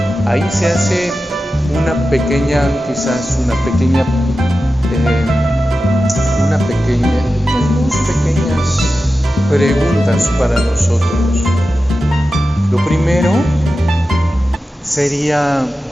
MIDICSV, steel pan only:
0, 0, Header, 1, 2, 480
1, 0, Start_track
1, 0, Key_signature, -1, "major"
1, 0, Tempo, 441826
1, 208, Time_signature, 4, 2, 24, 8
1, 15834, End_track
2, 0, Start_track
2, 0, Title_t, "Steel pan"
2, 0, Program_c, 0, 114
2, 0, Note_on_c, 0, 76, 88
2, 347, Note_on_c, 0, 77, 80
2, 348, Note_off_c, 0, 76, 0
2, 448, Note_on_c, 0, 79, 91
2, 457, Note_off_c, 0, 77, 0
2, 691, Note_on_c, 0, 76, 86
2, 696, Note_off_c, 0, 79, 0
2, 810, Note_off_c, 0, 76, 0
2, 822, Note_on_c, 0, 77, 92
2, 1148, Note_off_c, 0, 77, 0
2, 1186, Note_on_c, 0, 74, 90
2, 1415, Note_off_c, 0, 74, 0
2, 1428, Note_on_c, 0, 74, 88
2, 1912, Note_on_c, 0, 76, 75
2, 1916, Note_off_c, 0, 74, 0
2, 1977, Note_off_c, 0, 76, 0
2, 1990, Note_on_c, 0, 76, 52
2, 2061, Note_off_c, 0, 76, 0
2, 2075, Note_on_c, 0, 76, 66
2, 2120, Note_off_c, 0, 76, 0
2, 2133, Note_on_c, 0, 76, 46
2, 2201, Note_off_c, 0, 76, 0
2, 2214, Note_on_c, 0, 76, 54
2, 2274, Note_off_c, 0, 76, 0
2, 2287, Note_on_c, 0, 76, 47
2, 2362, Note_off_c, 0, 76, 0
2, 2375, Note_on_c, 0, 76, 51
2, 2449, Note_off_c, 0, 76, 0
2, 2462, Note_on_c, 0, 76, 45
2, 2516, Note_off_c, 0, 76, 0
2, 2529, Note_on_c, 0, 76, 53
2, 2609, Note_off_c, 0, 76, 0
2, 2621, Note_on_c, 0, 76, 49
2, 2704, Note_off_c, 0, 76, 0
2, 2725, Note_on_c, 0, 76, 53
2, 2793, Note_off_c, 0, 76, 0
2, 2808, Note_on_c, 0, 76, 46
2, 2872, Note_off_c, 0, 76, 0
2, 2885, Note_on_c, 0, 76, 58
2, 2959, Note_off_c, 0, 76, 0
2, 2984, Note_on_c, 0, 76, 51
2, 3028, Note_off_c, 0, 76, 0
2, 3041, Note_on_c, 0, 76, 53
2, 3110, Note_off_c, 0, 76, 0
2, 3128, Note_on_c, 0, 76, 49
2, 3202, Note_off_c, 0, 76, 0
2, 3224, Note_on_c, 0, 76, 58
2, 3286, Note_off_c, 0, 76, 0
2, 3316, Note_on_c, 0, 76, 52
2, 3371, Note_off_c, 0, 76, 0
2, 3383, Note_on_c, 0, 76, 58
2, 3452, Note_off_c, 0, 76, 0
2, 3826, Note_on_c, 0, 84, 94
2, 4284, Note_on_c, 0, 81, 94
2, 4317, Note_off_c, 0, 84, 0
2, 4767, Note_on_c, 0, 79, 87
2, 4786, Note_off_c, 0, 81, 0
2, 5219, Note_off_c, 0, 79, 0
2, 5500, Note_on_c, 0, 77, 108
2, 5722, Note_off_c, 0, 77, 0
2, 5744, Note_on_c, 0, 76, 96
2, 5822, Note_off_c, 0, 76, 0
2, 5838, Note_on_c, 0, 76, 78
2, 5903, Note_off_c, 0, 76, 0
2, 5916, Note_on_c, 0, 76, 85
2, 5955, Note_off_c, 0, 76, 0
2, 5968, Note_on_c, 0, 76, 66
2, 6055, Note_off_c, 0, 76, 0
2, 6075, Note_on_c, 0, 76, 67
2, 6135, Note_off_c, 0, 76, 0
2, 6148, Note_on_c, 0, 76, 58
2, 6192, Note_off_c, 0, 76, 0
2, 6205, Note_on_c, 0, 76, 73
2, 6294, Note_off_c, 0, 76, 0
2, 6309, Note_on_c, 0, 76, 61
2, 6359, Note_off_c, 0, 76, 0
2, 6372, Note_on_c, 0, 76, 77
2, 6445, Note_off_c, 0, 76, 0
2, 6458, Note_on_c, 0, 76, 64
2, 6540, Note_off_c, 0, 76, 0
2, 6553, Note_on_c, 0, 76, 73
2, 6613, Note_off_c, 0, 76, 0
2, 6627, Note_on_c, 0, 76, 63
2, 6701, Note_off_c, 0, 76, 0
2, 6719, Note_on_c, 0, 76, 82
2, 6795, Note_off_c, 0, 76, 0
2, 6813, Note_on_c, 0, 76, 74
2, 6856, Note_off_c, 0, 76, 0
2, 6869, Note_on_c, 0, 76, 75
2, 6944, Note_off_c, 0, 76, 0
2, 6963, Note_on_c, 0, 76, 73
2, 7038, Note_off_c, 0, 76, 0
2, 7642, Note_on_c, 0, 79, 89
2, 8118, Note_on_c, 0, 83, 105
2, 8142, Note_off_c, 0, 79, 0
2, 8597, Note_on_c, 0, 84, 108
2, 8620, Note_off_c, 0, 83, 0
2, 9050, Note_off_c, 0, 84, 0
2, 9316, Note_on_c, 0, 86, 98
2, 9544, Note_on_c, 0, 88, 108
2, 9547, Note_off_c, 0, 86, 0
2, 10952, Note_off_c, 0, 88, 0
2, 11475, Note_on_c, 0, 89, 113
2, 11927, Note_off_c, 0, 89, 0
2, 11968, Note_on_c, 0, 86, 97
2, 12447, Note_on_c, 0, 84, 86
2, 12462, Note_off_c, 0, 86, 0
2, 12893, Note_off_c, 0, 84, 0
2, 13160, Note_on_c, 0, 82, 101
2, 13386, Note_off_c, 0, 82, 0
2, 13388, Note_on_c, 0, 86, 111
2, 13842, Note_off_c, 0, 86, 0
2, 13882, Note_on_c, 0, 84, 99
2, 14329, Note_off_c, 0, 84, 0
2, 14369, Note_on_c, 0, 82, 92
2, 14813, Note_off_c, 0, 82, 0
2, 15083, Note_on_c, 0, 81, 108
2, 15306, Note_off_c, 0, 81, 0
2, 15316, Note_on_c, 0, 84, 113
2, 15796, Note_on_c, 0, 81, 106
2, 15813, Note_off_c, 0, 84, 0
2, 15834, Note_off_c, 0, 81, 0
2, 15834, End_track
0, 0, End_of_file